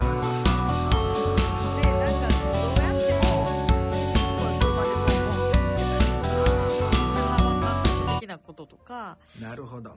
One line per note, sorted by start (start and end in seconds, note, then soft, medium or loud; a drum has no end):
0.00 0.19 B2 loud
0.00 0.22 F#3 medium
0.00 0.23 B3 medium
0.00 0.23 D4 medium
0.00 0.21 F#4 medium
0.00 0.22 B4 medium
0.00 0.45 F#5 loud
0.00 0.54 E6 medium
0.00 hi-hat pedal medium
0.22 0.42 B2 loud
0.22 0.45 B3 soft
0.22 0.46 D4 medium
0.22 0.45 F#4 medium
0.22 0.45 A4 medium
0.22 open hi-hat medium
0.22 tambourine medium
0.45 0.65 B1 medium
0.45 0.68 B2 medium
0.45 0.69 F#3 medium
0.45 0.69 B3 medium
0.45 0.69 D4 loud
0.45 0.68 F#4 loud
0.45 0.69 B4 medium
0.45 0.88 D6 loud
0.45 kick loud
0.45 snare loud
0.45 hi-hat pedal medium
0.45 ride medium
0.45 tambourine medium
0.68 0.88 E1 medium
0.68 0.93 D4 medium
0.68 0.92 F#4 medium
0.68 open hi-hat medium
0.68 tambourine medium
0.72 0.92 B3 soft
0.91 1.11 F#1 loud
0.91 1.15 F#2 medium
0.91 1.15 C#3 medium
0.91 1.15 F#3 medium
0.91 1.15 A3 medium
0.91 1.15 C#4 medium
0.91 1.14 F#4 medium
0.91 1.15 A4 medium
0.91 1.84 A4 loud
0.91 1.36 C#6 medium
0.91 kick loud
0.91 hi-hat pedal medium
0.91 ride medium
0.91 tambourine medium
1.15 1.38 F#3 soft
1.15 1.38 A3 soft
1.15 1.39 C#4 soft
1.15 1.38 D4 medium
1.15 1.38 F#4 medium
1.15 open hi-hat medium
1.15 tambourine medium
1.26 1.55 F#1 loud
1.37 1.61 F#2 medium
1.37 1.61 C#3 medium
1.37 1.62 F#3 medium
1.37 1.62 A3 loud
1.37 1.61 C#4 medium
1.37 1.60 F#4 medium
1.37 1.82 A4 medium
1.37 3.28 C#6 medium
1.37 kick loud
1.37 snare loud
1.37 hi-hat pedal medium
1.37 ride medium
1.37 tambourine medium
1.60 1.80 F#1 medium
1.60 1.83 A3 soft
1.60 1.85 C#4 medium
1.60 1.84 F#4 medium
1.60 open hi-hat medium
1.60 tambourine soft
1.64 1.82 F#3 soft
1.83 2.03 F#2 loud
1.83 2.07 F#3 medium
1.83 2.07 A3 medium
1.83 2.06 C#4 medium
1.83 2.05 F#4 medium
1.83 2.07 A4 medium
1.83 2.31 C#5 loud
1.83 kick loud
1.83 hi-hat pedal medium
1.83 ride medium
2.06 2.46 C#2 loud
2.06 2.29 F#3 soft
2.06 2.30 A3 soft
2.06 2.30 C#4 medium
2.06 2.31 D4 medium
2.06 2.30 F#4 medium
2.06 open hi-hat medium
2.06 tambourine medium
2.29 2.53 F#2 medium
2.29 2.53 C#3 medium
2.29 2.53 F#3 medium
2.29 2.53 A3 medium
2.29 2.52 C#4 medium
2.29 2.51 F#4 medium
2.29 2.54 A4 medium
2.29 2.75 D5 loud
2.29 kick loud
2.29 snare loud
2.29 hi-hat pedal medium
2.29 ride medium
2.29 tambourine medium
2.52 2.73 E1 medium
2.52 2.75 F#3 soft
2.52 2.75 A3 medium
2.52 2.76 C#4 medium
2.52 2.77 E4 medium
2.52 2.76 F#4 medium
2.52 2.76 G4 medium
2.52 open hi-hat medium
2.52 tambourine medium
2.74 2.96 F#1 loud
2.74 2.99 F#2 medium
2.74 2.99 C#3 medium
2.74 2.99 F#3 medium
2.74 2.99 A3 medium
2.74 2.98 C#4 medium
2.74 2.97 F#4 medium
2.74 3.45 C#5 loud
2.74 kick loud
2.74 hi-hat pedal medium
2.74 ride medium
2.74 tambourine medium
2.98 3.20 F#3 soft
2.98 3.20 A3 soft
2.98 3.21 C#4 medium
2.98 3.22 F#4 medium
2.98 open hi-hat medium
2.98 tambourine medium
3.10 3.20 F#1 medium
3.10 3.44 C#4 medium
3.10 3.44 E4 medium
3.20 3.42 A1 medium
3.20 3.45 F#2 medium
3.20 3.45 C#3 medium
3.20 3.45 F#3 medium
3.20 3.44 A3 medium
3.20 3.43 C#4 medium
3.20 3.42 F#4 medium
3.20 4.18 A5 loud
3.20 kick loud
3.20 snare loud
3.20 ride medium
3.20 tambourine medium
3.43 3.65 C#2 loud
3.43 3.65 F#3 soft
3.43 3.67 A3 soft
3.43 3.68 C#4 soft
3.43 3.69 D4 medium
3.43 3.67 F#4 medium
3.43 4.11 C#5 medium
3.43 open hi-hat medium
3.43 tambourine soft
3.66 3.88 F#2 loud
3.66 3.91 F#3 medium
3.66 3.92 A3 medium
3.66 3.91 C#4 medium
3.66 3.89 F#4 medium
3.66 3.92 A4 medium
3.66 kick loud
3.66 hi-hat pedal medium
3.66 ride medium
3.90 4.11 F#1 medium
3.90 4.14 F#3 soft
3.90 4.14 A3 soft
3.90 4.14 C#4 medium
3.90 4.16 D4 medium
3.90 4.14 F#4 medium
3.90 open hi-hat medium
3.90 tambourine medium
4.13 4.35 F#1 loud
4.13 4.37 F#2 medium
4.13 4.38 C#3 medium
4.13 4.38 F#3 loud
4.13 4.38 A3 loud
4.13 4.38 C#4 loud
4.13 4.36 F#4 medium
4.13 4.38 A4 medium
4.13 4.63 C#6 loud
4.13 kick loud
4.13 snare loud
4.13 hi-hat pedal medium
4.13 ride medium
4.13 tambourine medium
4.37 4.57 E1 medium
4.37 4.59 F#3 medium
4.37 4.61 A3 medium
4.37 4.61 C#4 medium
4.37 4.61 D4 medium
4.37 4.61 F#4 medium
4.37 open hi-hat medium
4.37 tambourine soft
4.60 4.81 F#1 medium
4.60 4.84 F#3 medium
4.60 4.84 B3 medium
4.60 4.84 D4 medium
4.60 4.82 F#4 medium
4.60 4.84 B4 loud
4.60 5.54 B4 loud
4.60 5.09 D6 loud
4.60 kick loud
4.60 hi-hat pedal medium
4.60 ride medium
4.60 tambourine medium
4.83 5.06 B3 soft
4.83 5.07 D4 soft
4.83 5.07 F#4 medium
4.83 5.07 A4 medium
4.83 open hi-hat medium
4.83 tambourine medium
4.96 5.25 F#1 loud
5.06 5.30 F#3 medium
5.06 5.31 B3 loud
5.06 5.30 D4 medium
5.06 5.28 F#4 medium
5.06 5.51 B4 medium
5.06 6.98 F#6 loud
5.06 kick loud
5.06 snare loud
5.06 ride medium
5.06 tambourine medium
5.29 5.50 F#1 medium
5.29 5.52 B3 medium
5.29 5.53 D4 medium
5.29 5.53 F#4 medium
5.29 open hi-hat medium
5.29 tambourine soft
5.52 5.73 F#2 loud
5.52 5.76 F#3 medium
5.52 5.77 B3 medium
5.52 5.76 D4 medium
5.52 5.74 F#4 medium
5.52 5.77 B4 medium
5.52 6.21 D5 loud
5.52 kick loud
5.52 hi-hat pedal medium
5.52 ride medium
5.75 6.16 B1 loud
5.75 5.98 B3 soft
5.75 5.99 D4 soft
5.75 5.99 F#4 medium
5.75 open hi-hat medium
5.75 tambourine medium
5.99 6.22 F#3 medium
5.99 6.23 B3 medium
5.99 6.23 D4 medium
5.99 6.21 F#4 medium
5.99 6.23 A4 medium
5.99 kick loud
5.99 snare loud
5.99 ride medium
5.99 tambourine medium
6.21 6.43 E1 medium
6.21 6.45 B3 soft
6.21 6.46 D4 medium
6.21 6.47 E4 medium
6.21 6.46 F#4 medium
6.21 6.46 G4 medium
6.21 7.80 B4 loud
6.21 open hi-hat medium
6.21 tambourine soft
6.45 6.66 F#1 loud
6.45 6.69 F#3 medium
6.45 6.69 B3 medium
6.45 6.69 D4 medium
6.45 6.68 F#4 medium
6.45 kick loud
6.45 hi-hat pedal medium
6.45 ride medium
6.45 tambourine medium
6.69 6.92 B3 soft
6.69 6.93 D4 soft
6.69 6.92 F#4 medium
6.69 open hi-hat medium
6.69 tambourine medium
6.80 6.90 F#1 loud
6.80 7.14 F#4 medium
6.80 7.14 A4 medium
6.92 7.12 B1 medium
6.92 7.16 F#3 loud
6.92 7.16 B3 loud
6.92 7.16 D4 loud
6.92 7.14 F#4 loud
6.92 7.36 D6 loud
6.92 kick loud
6.92 snare loud
6.92 hi-hat pedal medium
6.92 ride medium
6.92 tambourine medium
7.15 7.35 D2 medium
7.15 7.40 D4 medium
7.15 7.39 E4 medium
7.15 7.39 F#4 medium
7.15 7.39 G4 medium
7.15 open hi-hat medium
7.15 tambourine soft
7.19 7.39 B3 soft
7.38 7.58 F#2 loud
7.38 7.62 F#3 medium
7.38 7.62 B3 medium
7.38 7.62 D4 medium
7.38 7.60 F#4 medium
7.38 7.87 D6 medium
7.38 kick loud
7.38 hi-hat pedal medium
7.38 ride medium
7.38 tambourine soft
7.61 7.81 F#1 medium
7.61 7.85 B3 soft
7.61 7.85 C#4 medium
7.61 7.86 D4 medium
7.61 7.85 E4 medium
7.61 7.85 F#4 medium
7.61 open hi-hat medium
7.61 tambourine medium
7.85 8.04 F#1 medium
7.85 8.08 F#3 medium
7.85 8.09 B3 medium
7.85 8.08 D4 loud
7.85 8.06 F#4 loud
7.85 8.07 C#6 loud
7.85 kick loud
7.85 snare loud
7.85 hi-hat pedal medium
7.85 ride medium
7.85 tambourine medium
8.08 8.21 E1 medium
8.08 8.21 B3 soft
8.08 8.21 D4 soft
8.08 8.21 F#4 medium
8.08 8.21 B5 medium
8.08 open hi-hat medium
8.08 tambourine soft